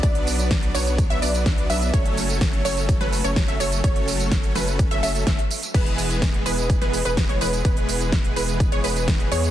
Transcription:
<<
  \new Staff \with { instrumentName = "Synth pluck" } { \time 4/4 \key fis \minor \tempo 4 = 126 d''4. cis''8. e''16 d''4 e''8 | cis''4. cis''8. b'8 cis''8 e''16 cis''8 | cis''4. b'8. e''16 e''8 e''16 r8. | b'4. b'8. b'8 b'8 cis''16 b'8 |
b'4. b'8. cis''16 b'4 cis''8 | }
  \new Staff \with { instrumentName = "Supersaw synth" } { \time 4/4 \key fis \minor r4. <fis b d' b' cis''>8. <fis b d' b' e''>16 <fis b d' b' d''>4 <fis b d' b' e''>8 | <fis a cis' a'>4. <fis a cis' a' cis''>8. <fis a cis' a' b'>8 <fis a cis' a' cis''>8 <fis a cis' a' e''>16 <fis a cis' a' cis''>8 | <fis a cis' a' cis''>4. <fis a cis' a' b'>8. <fis a cis' a' e''>16 <fis a cis' a' e''>8 <fis a cis' a' e''>16 r8. | <e gis b gis' b'>4. <e gis b gis' b'>8. <e gis b gis' b'>8 <e gis b gis' b'>8 <e gis b gis' cis''>16 <e gis b gis' b'>8 |
r4. <e gis b gis' b'>8. <e gis b gis' cis''>16 <e gis b gis' b'>4 <e gis b gis' cis''>8 | }
  \new Staff \with { instrumentName = "Sub bass" } { \clef bass \time 4/4 \key fis \minor b,,4. b,,8. b,,16 b,,4 b,,8 | fis,,4. fis,,8. fis,,8 fis,,8 fis,,16 fis,,8 | fis,,4. fis,,8. fis,,16 fis,,8 fis,,16 r8. | e,,4. e,,8. e,,8 e,,8 e,,16 e,,8 |
e,,4. e,,8. e,,16 e,,4 e,8 | }
  \new DrumStaff \with { instrumentName = "Drums" } \drummode { \time 4/4 <hh bd tamb>16 hh16 <hho tamb>16 <hh tamb>16 <hh bd sn tamb>16 hh16 <hho tamb>16 <hh tamb>16 <hh bd tamb>16 hh16 <hho tamb>16 <hh tamb>16 <hh bd sn tamb>16 hh16 <hho tamb>16 <hh tamb>16 | <hh bd tamb>16 hh16 <hho tamb>16 <hh tamb>16 <hh bd sn tamb>16 hh16 <hho tamb>16 <hh tamb>16 <hh bd tamb>16 <hh sn>16 <hho tamb>16 <hh tamb>16 <hh bd sn tamb>16 hh16 <hho tamb>16 <hh tamb>16 | <hh bd tamb>16 hh16 <hho tamb>16 <hh tamb>16 <hh bd sn>16 hh16 <hho sn tamb>16 <hh tamb>16 <hh bd tamb>16 hh16 <hho tamb>16 <hh tamb>16 <hh bd sn tamb>16 hh16 <hho tamb>16 <hh tamb>16 | <cymc hh bd tamb>16 hh16 <hho tamb>16 <hh tamb>16 <hh bd sn tamb>16 hh16 <hho tamb>16 <hh tamb>16 <hh bd tamb>16 <hh sn>16 <hho tamb>16 <hh tamb>16 <hh bd sn tamb>16 hh16 <hho tamb>16 <hh tamb>16 |
<hh bd tamb>16 hh16 <hho tamb>16 <hh tamb>16 <hh bd sn tamb>16 hh16 <hho tamb>16 <hh tamb>16 <hh bd tamb>16 hh16 <hho tamb>16 <hh tamb>16 <hh bd sn tamb>16 hh16 <hho tamb>16 <hh tamb>16 | }
>>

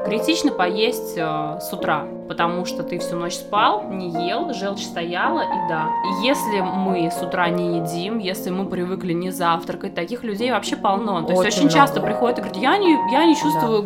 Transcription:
<<
  \new Staff \with { instrumentName = "Upright piano" } { \time 3/4 \key f \mixolydian \tempo 4 = 106 << { ees''16 c''8 bes'16 a'4 f''8 ees''8 | \key bes \minor des''4 c''4 des''4 | ees''4 f''4. r8 | bes''8 a''8 bes''8 c'''8 bes''8 ges''8 |
f''8 des''8 ees''8 f''4 r8 | r2. | r2 ees''8 des''8 | ees''4. bes''8 a''8 bes''8 | } \\ { a'4. r4. | f'4. r4. | ges'4 bes'4. r8 | des''4. r4. |
bes'4 a'4. r8 | r2. | r2. | ges'4. r4. | } >> }
  \new Staff \with { instrumentName = "Upright piano" } { \clef bass \time 3/4 \key f \mixolydian f,4 <a ees' f'>2 | \key bes \minor bes,8 f8 bes8 des'8 f4 | ees,8 bes,8 ees8 ges8 bes,4 | bes,8 f8 bes8 des'8 f4 |
f,8 c8 f,8 c8 a8 c'8 | bes,8 f8 des'8 f'8 f4 | bes,8 ges8 bes8 ges'8 ges4 | c8 ges8 ees'8 ges8 ees'4 | }
>>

